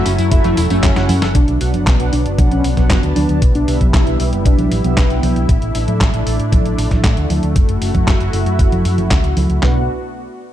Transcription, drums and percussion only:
0.06 open hi-hat, tambourine
0.19 closed hi-hat, tambourine
0.31 kick, closed hi-hat, tambourine
0.44 closed hi-hat, high conga
0.57 open hi-hat, tambourine
0.70 closed hi-hat, tambourine, high conga
0.83 kick, snare, clap, closed hi-hat, tambourine
0.96 snare, closed hi-hat
1.09 open hi-hat, tambourine, high conga
1.22 snare, closed hi-hat, tambourine
1.35 kick, closed hi-hat
1.48 closed hi-hat
1.61 open hi-hat
1.74 closed hi-hat, high conga
1.87 kick, snare, clap, closed hi-hat
2.00 closed hi-hat
2.13 open hi-hat
2.26 closed hi-hat
2.38 kick, closed hi-hat, high conga
2.52 closed hi-hat
2.64 open hi-hat
2.77 kick, snare, closed hi-hat, high conga
2.90 kick, snare, clap, closed hi-hat
3.03 closed hi-hat
3.16 open hi-hat, high conga
3.29 closed hi-hat
3.42 kick, closed hi-hat
3.55 closed hi-hat
3.68 open hi-hat
3.81 kick, closed hi-hat, high conga
3.94 kick, snare, clap, closed hi-hat
4.07 closed hi-hat
4.20 open hi-hat
4.33 closed hi-hat
4.45 kick, closed hi-hat
4.59 closed hi-hat, high conga
4.72 open hi-hat
4.84 closed hi-hat, high conga
4.97 kick, snare, clap, closed hi-hat
5.10 closed hi-hat
5.23 open hi-hat, high conga
5.36 closed hi-hat
5.49 kick, closed hi-hat
5.62 closed hi-hat
5.75 open hi-hat
5.88 closed hi-hat, high conga
6.01 kick, snare, clap, closed hi-hat
6.14 closed hi-hat
6.27 open hi-hat
6.40 closed hi-hat
6.52 kick, closed hi-hat, high conga
6.66 closed hi-hat
6.78 open hi-hat
6.91 kick, snare, closed hi-hat, high conga
7.04 kick, snare, clap, closed hi-hat
7.17 closed hi-hat
7.30 open hi-hat, high conga
7.43 closed hi-hat
7.56 kick, closed hi-hat
7.69 closed hi-hat
7.82 open hi-hat
7.95 kick, closed hi-hat, high conga
8.07 kick, snare, clap, closed hi-hat
8.21 closed hi-hat
8.33 open hi-hat
8.46 closed hi-hat
8.59 kick, closed hi-hat
8.72 closed hi-hat, high conga
8.85 open hi-hat
8.98 closed hi-hat, high conga
9.11 kick, snare, clap, closed hi-hat
9.24 closed hi-hat
9.37 open hi-hat, high conga
9.50 closed hi-hat
9.63 snare, clap, floor tom

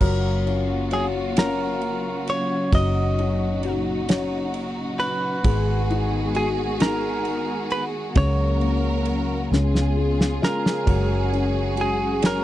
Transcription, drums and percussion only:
0.00 kick, crash
0.47 ride
0.91 ride
1.37 snare, ride
1.82 ride
2.27 ride
2.73 kick, ride
3.19 ride
3.63 ride
4.09 snare, ride
4.54 ride
5.00 ride
5.44 kick, ride
5.90 ride
6.35 ride
6.80 snare, ride
7.25 ride
7.70 ride
8.15 kick, ride
8.61 ride
9.05 ride
9.53 snare
9.75 snare
10.21 snare
10.43 snare
10.66 snare
10.87 kick, ride
11.33 ride
11.77 ride
12.22 snare, ride

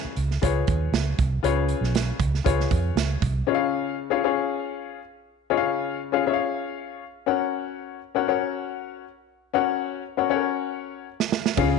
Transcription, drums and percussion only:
0.16 closed hi-hat
0.31 snare
0.43 kick, closed hi-hat
0.67 kick, closed hi-hat
0.94 snare, closed hi-hat
1.19 kick, closed hi-hat
1.44 closed hi-hat
1.69 closed hi-hat
1.84 snare
1.95 snare, closed hi-hat
2.20 kick, closed hi-hat
2.35 snare
2.46 kick, closed hi-hat
2.60 snare
2.71 kick, closed hi-hat
2.97 snare, closed hi-hat
3.22 kick, closed hi-hat
11.20 snare
11.32 snare
11.46 snare
11.57 kick, ride

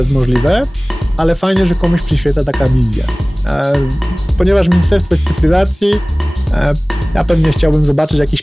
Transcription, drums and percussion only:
0.09 shaker
0.20 shaker
0.36 cross-stick, shaker
0.47 kick, shaker
0.63 shaker
0.74 open hi-hat, shaker
0.90 cross-stick, shaker
1.01 kick, shaker
1.18 shaker
1.29 shaker
1.45 shaker
1.56 kick, cross-stick, shaker
1.72 shaker
1.84 cross-stick, shaker
2.00 shaker
2.11 kick, shaker
2.27 shaker
2.39 shaker
2.54 cross-stick, shaker
2.65 kick, shaker
2.82 shaker
2.93 open hi-hat, shaker
3.08 cross-stick, shaker
3.20 kick, shaker
3.36 shaker
3.48 shaker
3.63 shaker
3.75 kick, cross-stick, shaker
3.90 shaker
4.02 cross-stick, shaker
4.18 shaker
4.29 kick, shaker
4.45 shaker
4.56 shaker
4.72 cross-stick, shaker
4.83 kick, shaker
4.99 shaker
5.11 open hi-hat, shaker
5.26 cross-stick, shaker
5.38 kick, shaker
5.54 shaker
5.66 shaker
5.81 shaker
5.93 kick, cross-stick, shaker
6.08 shaker
6.20 cross-stick, shaker
6.36 shaker
6.47 kick, shaker
6.63 shaker
6.75 shaker
6.90 cross-stick, shaker
7.01 kick, shaker
7.18 shaker
7.29 open hi-hat, shaker
7.45 cross-stick, shaker
7.56 kick, shaker
7.73 shaker
7.84 shaker
8.00 shaker
8.11 kick, high tom, shaker
8.27 shaker

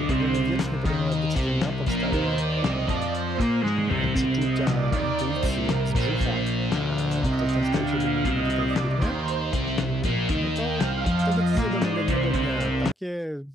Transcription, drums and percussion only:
0.09 kick, closed hi-hat
0.34 closed hi-hat
0.59 snare, closed hi-hat
0.85 kick, closed hi-hat
1.12 closed hi-hat
1.36 kick, closed hi-hat
1.61 snare, closed hi-hat
1.86 kick, closed hi-hat
2.12 kick, closed hi-hat
2.38 closed hi-hat
2.64 snare, closed hi-hat
2.88 kick, closed hi-hat
3.02 closed hi-hat
3.15 closed hi-hat
3.40 kick, closed hi-hat
3.66 snare
3.78 high tom
3.91 mid tom
4.04 floor tom
4.16 kick, closed hi-hat
4.42 closed hi-hat
4.67 snare, closed hi-hat
4.92 kick, closed hi-hat
5.19 closed hi-hat
5.43 kick, closed hi-hat
5.69 snare, closed hi-hat
5.95 kick, closed hi-hat
6.21 kick, closed hi-hat
6.46 closed hi-hat
6.72 snare, closed hi-hat
6.98 closed hi-hat
7.11 closed hi-hat
7.23 kick, closed hi-hat
7.49 closed hi-hat
7.61 snare
7.74 snare, closed hi-hat
8.00 closed hi-hat
8.25 kick, closed hi-hat
8.50 closed hi-hat
8.76 snare, closed hi-hat
9.02 kick, closed hi-hat
9.28 closed hi-hat
9.53 kick, closed hi-hat
9.66 snare
9.78 snare, closed hi-hat
10.03 kick, closed hi-hat
10.29 kick, closed hi-hat
10.56 closed hi-hat
10.80 snare, closed hi-hat
11.06 kick, closed hi-hat
11.19 closed hi-hat
11.31 closed hi-hat
11.57 kick, closed hi-hat
11.70 snare
11.82 snare, closed hi-hat
12.08 kick, closed hi-hat
12.34 kick, closed hi-hat
12.60 closed hi-hat
12.86 snare, closed hi-hat

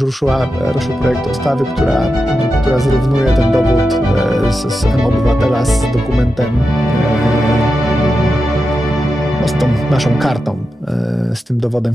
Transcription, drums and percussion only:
0.27 taiko
1.78 taiko
2.15 taiko
2.52 taiko
2.89 taiko
3.26 taiko
3.64 taiko
4.04 taiko
4.42 taiko
4.83 taiko
4.97 taiko low-mid
5.10 taiko low-mid
5.25 taiko
5.39 taiko low-mid
5.67 taiko
6.11 taiko
6.26 taiko low-mid
6.41 taiko low-mid
6.55 taiko low

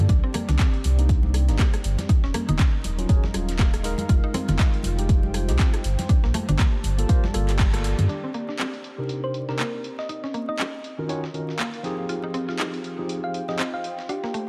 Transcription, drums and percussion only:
0.09 kick, closed hi-hat
0.34 cross-stick, closed hi-hat, open hi-hat, high conga
0.49 snare, closed hi-hat, low conga
0.59 kick, snare, clap, closed hi-hat
0.74 closed hi-hat
0.84 closed hi-hat, open hi-hat, high conga
0.99 closed hi-hat
1.09 kick, closed hi-hat
1.23 high conga
1.34 cross-stick, closed hi-hat, open hi-hat
1.49 snare, closed hi-hat
1.59 kick, snare, clap, closed hi-hat, high conga
1.74 cross-stick, closed hi-hat
1.84 closed hi-hat, open hi-hat
1.98 snare, closed hi-hat, high conga
2.09 kick, closed hi-hat
2.24 snare
2.34 cross-stick, closed hi-hat, open hi-hat, high conga
2.48 closed hi-hat, low conga
2.59 kick, snare, clap, closed hi-hat
2.84 closed hi-hat, open hi-hat, high conga
2.99 closed hi-hat
3.09 kick, closed hi-hat
3.24 snare, high conga
3.34 cross-stick, closed hi-hat, open hi-hat
3.49 snare, closed hi-hat
3.58 kick, snare, clap, closed hi-hat, high conga
3.74 cross-stick, closed hi-hat
3.84 snare, closed hi-hat, open hi-hat
3.98 closed hi-hat, high conga
4.09 kick, closed hi-hat
4.34 cross-stick, closed hi-hat, open hi-hat, high conga
4.48 snare, closed hi-hat, low conga
4.59 kick, snare, clap, closed hi-hat
4.74 closed hi-hat
4.83 closed hi-hat, open hi-hat, high conga
4.99 closed hi-hat
5.09 kick, closed hi-hat
5.23 high conga
5.34 cross-stick, closed hi-hat, open hi-hat
5.49 snare, closed hi-hat
5.59 kick, snare, clap, closed hi-hat, high conga
5.74 cross-stick, closed hi-hat
5.84 closed hi-hat, open hi-hat
5.99 snare, closed hi-hat, high conga
6.09 kick, closed hi-hat
6.24 snare
6.34 cross-stick, closed hi-hat, open hi-hat, high conga
6.49 closed hi-hat, low conga
6.59 kick, snare, clap, closed hi-hat
6.84 closed hi-hat, open hi-hat, high conga
6.99 closed hi-hat
7.09 kick, closed hi-hat
7.24 snare, high conga
7.34 cross-stick, closed hi-hat, open hi-hat
7.49 snare, clap, closed hi-hat
7.59 kick, snare, clap, closed hi-hat, high conga
7.74 cross-stick, closed hi-hat
7.84 snare, closed hi-hat, open hi-hat
7.98 closed hi-hat, high conga, low conga
8.09 closed hi-hat
8.34 closed hi-hat
8.49 snare
8.59 clap, closed hi-hat
8.74 closed hi-hat
8.84 closed hi-hat
9.09 closed hi-hat
9.34 closed hi-hat
9.49 snare
9.59 clap, closed hi-hat
9.84 closed hi-hat
9.99 snare
10.09 closed hi-hat
10.24 snare
10.34 closed hi-hat
10.59 clap, closed hi-hat
10.84 closed hi-hat
11.09 closed hi-hat
11.24 snare
11.34 closed hi-hat
11.49 snare
11.59 clap, closed hi-hat
11.74 closed hi-hat
11.84 snare, closed hi-hat
12.09 closed hi-hat
12.34 closed hi-hat
12.49 snare
12.59 clap, closed hi-hat
12.74 closed hi-hat
12.84 closed hi-hat
13.09 closed hi-hat
13.34 closed hi-hat
13.49 snare
13.59 clap, closed hi-hat
13.84 closed hi-hat
13.99 snare
14.09 closed hi-hat
14.24 snare
14.34 closed hi-hat

